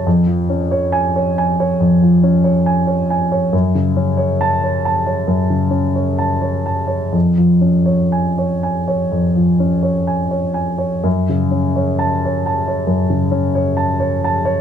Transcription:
\new Staff \with { instrumentName = "Grand piano" } { \time 4/4 \key fis \minor \tempo 4 = 67 << { r4 gis''8 r2 r8 | r4 a''8 r2 r8 | r4 gis''8 r2 r8 | r4 a''8 r2 r8 | } \\ { eis,16 eis16 cis'16 cis''8 cis''16 gis''16 cis''16 eis,16 eis16 cis'16 cis''16 gis''16 cis''16 gis''16 cis''16 | fis,16 cis16 cis'16 cis''8 cis''16 a''16 cis''16 fis,16 cis16 cis'16 cis''16 a''16 cis''16 a''16 cis''16 | eis,16 eis16 cis'16 cis''8 cis''16 gis''16 cis''16 eis,16 eis16 cis'16 cis''16 gis''16 cis''16 gis''16 cis''16 | fis,16 cis16 cis'16 cis''8 cis''16 a''16 cis''16 fis,16 cis16 cis'16 cis''16 a''16 cis''16 a''16 cis''16 | } >> }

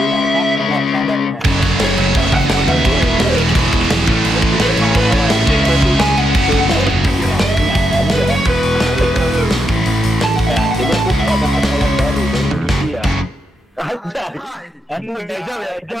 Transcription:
<<
  \new Staff \with { instrumentName = "Lead electric guitar" } { \time 4/4 \key fis \minor \tempo 4 = 171 e''4. r2 r8 | r4 cis''4 e''8 fis''8 fis''8 e''8~ | e''4. r2 r8 | r4 cis''4 b'8 cis''8 e''4 |
e''4 gis''8 fis''2 r8 | r4 e''2 b'8 cis''8 | b'2. r4 | r4 \tuplet 3/2 { a''8 fis''8 e''8 a''8 fis''8 e''8 a''8 fis''8 e''8 } |
\tuplet 3/2 { b''8 fis''8 e''8 } cis''4 r2 | r1 | }
  \new Staff \with { instrumentName = "Distorted electric guitar" } { \time 4/4 \key fis \minor r1 | <fis, cis fis a cis' fis'>4. <fis, cis fis a cis' fis'>4. <fis, cis fis a cis' fis'>4 | <e gis b e'>4. <e gis b e'>4. <e gis b e'>8 <a, e a cis' e'>8~ | <a, e a cis' e'>4 <a, e a cis' e'>4. <a, e a cis' e'>4 <cis gis cis' e'>8~ |
<cis gis cis' e'>4 <cis gis cis' e'>4 <fis, cis fis a cis' fis'>4. <fis, cis fis a cis' fis'>8 | <fis, cis fis a cis' fis'>2 <fis, cis fis a cis' fis'>2 | <e gis b e'>2 <e gis b e'>4. <a, e a cis' e'>8~ | <a, e a cis' e'>4. <a, e a cis' e'>2 <cis gis cis' e'>8~ |
<cis gis cis' e'>4. <cis gis cis' e'>2 r8 | <fis, cis fis a cis'>8 r8 <fis, cis fis a cis'>8 r2 r8 | }
  \new Staff \with { instrumentName = "Distorted electric guitar" } { \clef bass \time 4/4 \key fis \minor r1 | <fis, cis fis>4. <fis, cis fis>2~ <fis, cis fis>8 | <e, b, e>4. <e, b, e>2 <a, e a>8~ | <a, e a>4 <a, e a>2~ <a, e a>8 <cis gis cis'>8~ |
<cis gis cis'>4 <cis gis cis'>4 <fis, cis fis>4. <fis, cis fis>8 | r1 | r1 | r1 |
r1 | r1 | }
  \new Staff \with { instrumentName = "Overdriven electric guitar" } { \clef bass \time 4/4 \key fis \minor <cis gis cis'>4. <cis gis cis'>2 r8 | <fis, cis fis>2 <fis, cis fis>2 | <e, b, e>2 <e, b, e>4. <a, e a>8~ | <a, e a>4. <a, e a>2 <cis gis cis'>8~ |
<cis gis cis'>4. <cis gis cis'>8 <fis, cis fis>2 | <fis, cis fis>1 | <e, b, e>2.~ <e, b, e>8 <a, e a>8~ | <a, e a>2.~ <a, e a>8 <cis gis cis'>8~ |
<cis gis cis'>2.~ <cis gis cis'>8 r8 | <fis, cis fis>8 r8 <fis, cis fis>8 r2 r8 | }
  \new Staff \with { instrumentName = "Picked electric bass" } { \clef bass \time 4/4 \key fis \minor r1 | fis,,4 fis,,8 fis,,8 fis,,8 fis,,8 fis,,8 dis,8 | e,,4 e,,8 e,,8 e,,8 e,,8 e,,8 a,,8 | a,,4 a,,8 a,,8 a,,8 a,,8 a,,8 cis,8 |
cis,4 cis,8 cis,8 fis,,8 fis,,8 fis,,8 fis,,8 | fis,,8 fis,,8 fis,,4 fis,,8 fis,,8 fis,,4 | e,,8 e,,8 e,,8 e,,8 e,,8 e,,8 b,,8 a,,8 | a,,8 a,,8 a,,4 a,,8 a,,8 a,,8 cis,8 |
cis,8 cis,8 cis,8 cis,8 cis,8 cis,8 cis,8 e,8 | fis,,8 r8 fis,,8 r2 r8 | }
  \new DrumStaff \with { instrumentName = "Drums" } \drummode { \time 4/4 r4 r4 r4 r4 | <cymc bd>8 <cymc bd>8 <cymc sn>8 cymc8 <cymc bd>8 <cymc bd>8 <cymc sn>8 cymc8 | <cymc bd>8 <cymc bd>8 <cymc sn>8 cymc8 <cymc bd>8 <cymc bd>8 <cymc sn>8 <cymc bd>8 | cymc8 <cymc bd>8 <cymc sn>8 cymc8 <cymc bd>8 <cymc bd>8 <cymc sn>8 <cymc bd>8 |
cymc8 <cymc bd>8 <cymc sn>8 cymc8 <cymc bd>8 <cymc bd>8 sn8 tomfh8 | <hho bd>8 hho8 <hho sn>8 <hho bd>8 <hho bd>8 hho8 <hho sn>8 hho8 | <hho bd>8 hho8 <hho sn>8 <hho bd>8 <hho bd>8 hho8 <hho sn>8 <hho bd>8 | hho8 hho8 <hho sn>8 <hho bd>8 <hho bd>8 hho8 <hho sn>8 <hho bd>8 |
hho8 hho8 <hho sn>8 <hho bd>8 <hho bd>8 hho8 sn8 tomfh8 | <bd sn>4 <cymc bd>4 r4 r4 | }
>>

